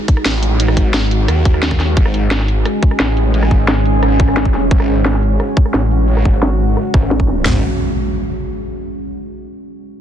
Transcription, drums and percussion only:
0.08 kick, closed hi-hat
0.17 cross-stick
0.25 snare, closed hi-hat
0.43 closed hi-hat
0.60 closed hi-hat
0.68 cross-stick
0.77 kick, closed hi-hat
0.94 snare, closed hi-hat
1.11 closed hi-hat
1.28 cross-stick, closed hi-hat
1.45 kick, closed hi-hat
1.54 cross-stick
1.63 snare, closed hi-hat
1.71 kick, cross-stick
1.80 snare, closed hi-hat
1.97 kick, closed hi-hat
2.05 cross-stick
2.14 closed hi-hat
2.31 snare, closed hi-hat
2.40 snare
2.48 closed hi-hat
2.65 cross-stick, closed hi-hat
2.83 kick, closed hi-hat
2.91 cross-stick
3.00 snare, closed hi-hat
3.17 closed hi-hat
3.34 closed hi-hat
3.43 cross-stick
3.51 kick, closed hi-hat
3.68 snare, closed hi-hat
3.85 closed hi-hat
4.03 cross-stick, closed hi-hat
4.20 kick, closed hi-hat
4.28 cross-stick
4.37 snare, closed hi-hat
4.45 kick
4.54 snare, closed hi-hat
4.71 kick, closed hi-hat
4.80 cross-stick
4.88 closed hi-hat
5.05 snare, closed hi-hat
5.14 snare
5.23 closed hi-hat
5.40 cross-stick, closed hi-hat
5.57 kick
5.66 cross-stick
5.74 snare, closed hi-hat
5.91 closed hi-hat
6.08 closed hi-hat
6.17 cross-stick
6.25 kick, closed hi-hat
6.43 snare, closed hi-hat
6.60 closed hi-hat
6.77 cross-stick, closed hi-hat
6.94 kick
7.03 cross-stick
7.11 snare, closed hi-hat
7.20 kick, cross-stick
7.28 snare, closed hi-hat
7.45 snare, floor tom

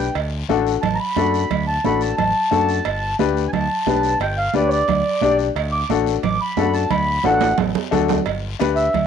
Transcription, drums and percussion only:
0.15 cowbell, high conga, long guiro
0.50 high conga, short guiro
0.67 short guiro
0.83 cowbell, high conga, low conga, long guiro
1.16 high conga, short guiro
1.34 short guiro
1.51 cowbell, high conga, low conga, long guiro
1.84 high conga, short guiro
2.01 short guiro
2.18 cowbell, high conga, low conga, long guiro
2.52 high conga, short guiro
2.69 short guiro
2.85 cowbell, high conga, long guiro
3.19 high conga, short guiro
3.37 short guiro
3.53 cowbell, high conga, low conga, long guiro
3.87 high conga, short guiro
4.03 short guiro
4.20 cowbell, high conga, long guiro
4.54 high conga, short guiro
4.71 short guiro
4.88 cowbell, high conga, low conga, long guiro
5.21 high conga, short guiro
5.39 short guiro
5.56 cowbell, high conga, long guiro
5.90 high conga, short guiro
6.07 short guiro
6.23 cowbell, high conga, low conga, long guiro
6.57 high conga, low timbale, short guiro
6.74 short guiro
6.91 cowbell, high conga, low conga, long guiro
7.24 high conga, high timbale, short guiro
7.41 high conga, high timbale, short guiro
7.58 cowbell, low conga, low timbale, long guiro
7.75 low conga, low timbale
7.92 low conga, low timbale, short guiro
8.09 low conga, low timbale, short guiro
8.26 cowbell, high conga, long guiro
8.60 cowbell, high conga, short guiro
8.76 short guiro
8.93 cowbell, high conga, low conga, long guiro

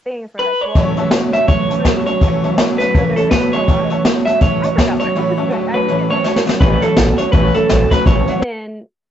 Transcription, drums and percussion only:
0.75 kick, snare, closed hi-hat
0.97 closed hi-hat
1.11 snare, closed hi-hat
1.33 closed hi-hat
1.48 kick, closed hi-hat
1.71 closed hi-hat
1.85 kick, snare, closed hi-hat
2.06 closed hi-hat
2.21 kick, snare, closed hi-hat
2.44 closed hi-hat
2.58 snare, closed hi-hat
2.80 snare, closed hi-hat
2.95 kick, closed hi-hat
3.17 closed hi-hat
3.31 kick, snare, closed hi-hat
3.53 closed hi-hat
3.68 kick, closed hi-hat
3.90 closed hi-hat
4.05 snare, closed hi-hat
4.27 closed hi-hat
4.41 kick, closed hi-hat
4.63 closed hi-hat
4.78 kick, snare, closed hi-hat
5.00 closed hi-hat
6.24 snare
6.36 snare
6.49 snare
6.61 kick, closed hi-hat
6.82 closed hi-hat
6.97 snare, closed hi-hat
7.18 closed hi-hat
7.33 kick, closed hi-hat
7.54 closed hi-hat
7.69 snare, closed hi-hat
7.91 kick, snare, closed hi-hat
8.06 kick, closed hi-hat
8.28 closed hi-hat

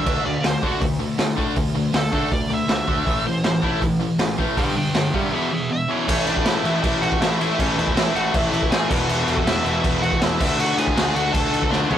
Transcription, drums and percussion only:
0.06 kick, crash
0.44 snare, open hi-hat
0.63 kick
0.81 kick, open hi-hat
1.19 snare, open hi-hat
1.38 kick
1.56 kick, open hi-hat
1.94 snare, open hi-hat
2.13 kick
2.32 kick, open hi-hat
2.69 snare, open hi-hat
2.88 kick
3.07 kick, open hi-hat
3.44 snare, open hi-hat
3.63 kick
3.82 kick, open hi-hat
4.19 snare, open hi-hat
4.39 kick
4.57 kick, open hi-hat
4.95 snare, open hi-hat
5.14 kick
6.08 kick, crash
6.27 crash
6.37 kick
6.46 snare, crash
6.65 crash
6.84 kick, crash
7.03 crash
7.12 kick
7.22 snare, crash
7.41 crash
7.59 kick, crash
7.79 crash
7.87 kick
7.97 snare, crash
8.16 crash
8.34 kick, crash
8.54 crash
8.62 kick
8.72 snare, crash
8.91 kick, crash
9.09 crash
9.28 crash
9.37 kick
9.47 snare, crash
9.66 crash
9.84 kick, crash
10.03 crash
10.12 kick
10.22 snare, crash
10.40 kick, crash
10.60 crash
10.78 crash
10.87 kick
10.97 snare, crash
11.16 crash
11.34 kick, crash
11.54 crash
11.62 kick
11.72 snare
11.91 floor tom

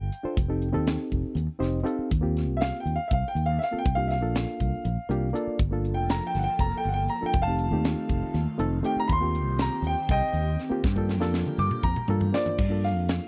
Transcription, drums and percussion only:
0.12 closed hi-hat
0.37 kick, closed hi-hat
0.62 closed hi-hat
0.87 snare, closed hi-hat
1.12 kick, closed hi-hat
1.37 closed hi-hat
1.62 snare, closed hi-hat
1.87 closed hi-hat
2.11 kick, closed hi-hat
2.37 snare, closed hi-hat
2.61 snare, closed hi-hat
2.87 closed hi-hat
3.11 kick, closed hi-hat
3.36 closed hi-hat
3.62 snare, closed hi-hat
3.86 kick, closed hi-hat
4.11 snare, closed hi-hat
4.35 snare, closed hi-hat
4.60 kick, closed hi-hat
4.85 closed hi-hat
5.11 closed hi-hat
5.36 closed hi-hat
5.59 kick, closed hi-hat
5.85 closed hi-hat
6.09 snare, closed hi-hat
6.35 snare, closed hi-hat
6.59 kick, closed hi-hat
6.84 closed hi-hat
7.09 closed hi-hat
7.33 kick, closed hi-hat
7.59 closed hi-hat
7.85 snare, closed hi-hat
8.09 kick, closed hi-hat
8.35 snare, closed hi-hat
8.59 closed hi-hat
8.84 closed hi-hat
9.09 kick, closed hi-hat
9.35 closed hi-hat
9.59 snare, closed hi-hat
9.84 closed hi-hat
10.09 kick, closed hi-hat
10.34 closed hi-hat
10.59 snare, closed hi-hat
10.84 kick, snare
10.96 kick
11.09 snare
11.21 snare
11.34 snare
11.46 mid tom
11.59 mid tom
11.71 mid tom
11.83 kick
11.96 mid tom
12.08 floor tom
12.21 floor tom
12.34 snare
12.46 floor tom
12.58 kick, crash
12.84 snare, closed hi-hat
13.09 snare, closed hi-hat

